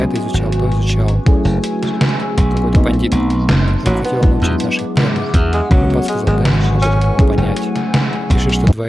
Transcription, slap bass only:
0.34 G#1
1.26 muted slap bass stroke
1.45 F#1
2.38 B1
3.12 B1
3.49 F#1
3.86 A1
4.23 muted slap bass stroke
4.42 E2
5.34 E2
5.71 C#2
6.27 G#1
7.19 muted slap bass stroke
7.38 F#1
8.30 B1

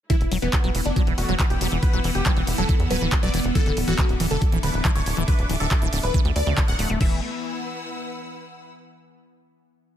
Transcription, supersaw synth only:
0.10 E4
0.42 B3
0.85 D4
1.18 F#4
1.50 G4
1.83 B4
2.15 G4
2.58 A4
2.91 B4
3.23 D5
3.55 A4
3.88 F#4
4.31 A4
4.63 B4
4.95 C#5
5.28 B4
5.60 A4
6.03 B4
6.36 D5
6.68 F#5
7.01 E5

